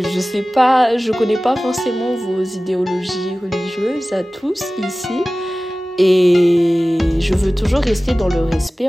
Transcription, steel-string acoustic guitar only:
X:1
M:4/4
L:1/8
Q:1/4=138
K:F#m
V:1 name="Steel-string acoustic guitar"
G4 z F2 ^E | F4- F G F z | G4 z F2 ^E | F4- F G ^E2 |
G4 z F2 ^E |]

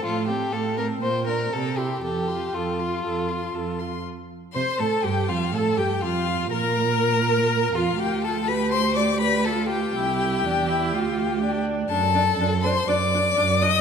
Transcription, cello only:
X:1
M:4/4
L:1/8
Q:1/4=122
K:F
V:1 name="Cello" clef=bass
A,,2 A,,2 B,,2 C,2 | F,,2 F,,2 F,,2 F,,2 | z2 C, A,, G,, F,, A,, G,, | F,,2 B,,4- B,, F,, |
D,,8 | C,,2 E,,2 D,,4 | [K:Dphr] ^F,,2 F,,2 F,,2 F,,2 |]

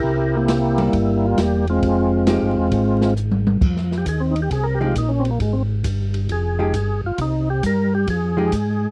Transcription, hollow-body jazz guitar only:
X:1
M:4/4
L:1/8
Q:"Swing" 1/4=134
K:Fm
V:1 name="Hollow-body jazz guitar"
z3 [G,B,=E] z4 | z2 [F,A,EG] z4 z | z4 z [F,A,EG] z2 | z4 z [F,A,EG] z2 |
z4 z [F,A,EG] z2 |]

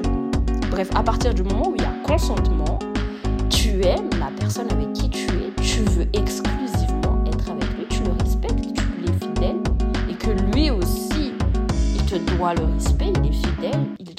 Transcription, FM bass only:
X:1
M:4/4
L:1/16
Q:1/4=103
K:F#mix
V:1 name="FM bass" clef=bass
F,,, z F,,, z F,,, z F,,, F,,, F,,, z F,,, z F,,, z F,, z | G,,, z G,,, z G,,, z G,,, G,,, G,,, z G,,, z G,,, z G,, z | G,,, z G,,, z G,,, z G,,, G,,, G,,, z G,,, z G,,, z G,, z | F,,, z F,,, z F,,, z F,,, F,,, F,,, z F,,, z F,,, z F,, z |
F,,, z F,,, z F,,, z F,,, F,,, F,,, z F,,, z F,,, z F,, z | C,, z C,, z C,, z C,, z C,, z C, z C,, z C, z |]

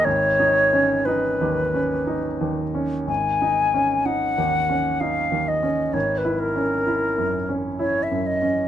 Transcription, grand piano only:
X:1
M:3/4
L:1/8
Q:1/4=64
K:G#m
V:1 name="Grand piano"
(3G,,, D C (3D D,, C (3D D,, C | (3G,,, D C (3D D,, C (3D D,, C | (3G,,, E C (3E F,, C (3E F,, C |]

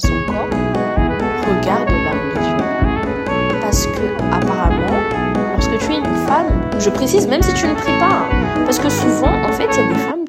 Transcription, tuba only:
X:1
M:2/4
L:1/8
Q:"Swing 16ths" 1/4=130
K:E
V:1 name="Tuba" clef=bass
E,, z B,,,2 | E,, z B,,,2 | A,,, z E,,2 | A,,, z B,,,2 |
E,,, z B,,,2 | E,,, z B,,,2 | A,,, z E,,2 | E,,, z E,,,2 |
F,,, z A,,,2 | B,,, z G,,,2 | F,,, z A,,,2 |]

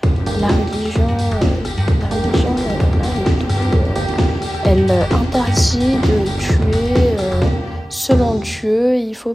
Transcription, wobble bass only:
X:1
M:4/4
L:1/16
Q:"Swing 16ths" 1/4=130
K:Gm
V:1 name="Wobble bass" clef=bass
G,,,3 G,,,2 z8 z3 | z3 G,,,2 G,,,3 G,,,3 G,,,3 G,,2 | G,,,3 G,,,2 z8 z3 | z3 G,,,2 G,,,3 G,,,2 z6 |
G,,, z4 z G,,,2 z8 |]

